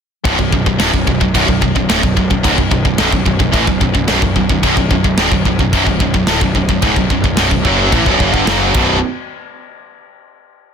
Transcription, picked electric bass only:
0.25 0.38 B0 loud
0.39 0.52 B0 medium
0.52 0.65 B0 medium
0.66 0.79 B0 medium
0.80 0.92 D1 medium
0.93 1.06 B0 medium
1.07 1.20 B0 medium
1.21 1.34 B0 medium
1.35 1.47 B0 medium
1.48 1.61 B0 medium
1.62 1.75 B0 medium
1.76 1.88 B0 medium
1.89 2.02 D1 loud
2.03 2.16 B0 medium
2.17 2.29 B0 medium
2.30 2.43 B0 medium
2.44 2.57 C#1 loud
2.58 2.70 B0 medium
2.71 2.84 B0 medium
2.85 2.98 B0 medium
2.98 3.11 B0 loud
3.12 3.25 B0 medium
3.26 3.39 B0 medium
3.39 3.52 B0 medium
3.53 3.66 A1 medium
3.67 3.80 B0 medium
3.81 3.94 B0 medium
3.95 4.07 B0 medium
4.08 4.21 B0 loud
4.22 4.35 B0 medium
4.36 4.49 B0 medium
4.49 4.62 B0 medium
4.63 4.76 B0 loud
4.77 4.90 B0 medium
4.90 5.03 B0 medium
5.04 5.16 B0 medium
5.17 5.30 D1 loud
5.31 5.44 B0 medium
5.45 5.58 B0 medium
5.59 5.72 B0 medium
5.73 5.86 B0 medium
5.86 5.99 B0 medium
6.00 6.13 B0 medium
6.14 6.25 B0 medium
6.26 6.39 D1 medium
6.41 6.54 B0 medium
6.55 6.68 B0 medium
6.69 6.82 B0 medium
6.82 6.95 C#1 loud
6.96 7.09 B0 medium
7.10 7.23 B0 medium
7.23 7.36 B0 medium
7.37 7.50 B0 loud
7.51 7.64 B0 medium
7.65 7.90 F#1 medium
7.92 8.05 A1 medium
8.06 8.19 B0 loud
8.20 8.32 F#1 medium
8.33 8.45 G1 loud
8.46 8.72 F#1 loud
8.75 9.00 B0 medium

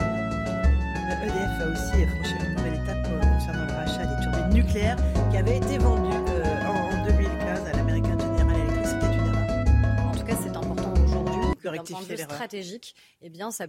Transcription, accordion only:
0.00 0.65 E5 medium
0.63 0.97 A5 medium
0.94 1.28 G#5 medium
1.27 1.94 F#5 medium
1.91 2.25 B5 medium
2.22 2.54 A5 medium
2.56 3.23 D#5 medium
3.20 3.54 G#5 medium
3.53 4.46 F#5 medium
6.10 6.18 G#5 medium
6.25 6.33 A5 medium
6.43 7.04 G#5 loud
7.07 7.53 D#5 medium
8.69 8.85 E5 medium
8.85 9.02 F#5 medium
9.02 9.63 E5 medium
9.66 10.11 G#5 medium
11.27 11.44 A#5 medium
11.42 11.53 B5 loud

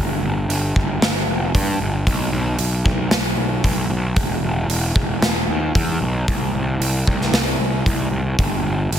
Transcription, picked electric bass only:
0.00 0.20 G1 medium
0.23 0.46 G1 medium
0.48 0.71 G1 medium
0.76 0.99 G1 medium
1.01 1.24 G1 medium
1.28 1.51 F1 medium
1.55 1.77 G2 medium
1.81 2.03 G1 medium
2.07 2.29 B1 medium
2.32 2.55 B1 medium
2.59 2.82 B1 medium
2.85 3.08 B1 medium
3.11 3.34 B1 medium
3.37 3.60 B1 medium
3.64 3.87 B1 medium
3.90 4.13 B1 medium
4.16 4.39 E1 medium
4.43 4.66 E1 medium
4.68 4.91 E1 medium
4.96 5.18 E1 medium
5.21 5.44 E1 medium
5.48 5.71 D#2 medium
5.76 5.98 E2 medium
6.01 6.24 B1 medium
6.28 6.50 C2 medium
6.54 6.77 C2 medium
6.80 7.02 C2 medium
7.07 7.30 C2 medium
7.32 7.55 C2 medium
7.59 7.82 C2 medium
7.86 8.09 C2 medium
8.11 8.34 C2 medium
8.39 8.61 G1 medium
8.63 8.87 G1 medium
8.91 8.99 G1 medium

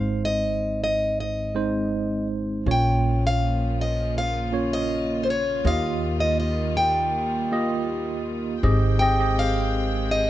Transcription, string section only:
2.66 5.62 C#3 medium
2.66 5.62 F3 medium
2.66 5.62 A#3 medium
2.66 8.59 F4 medium
5.64 8.60 D#3 medium
5.64 8.60 G3 medium
5.64 8.60 A#3 medium
8.63 10.29 D#3 medium
8.63 10.29 G#3 medium
8.63 10.29 C4 medium
8.63 10.29 G5 medium

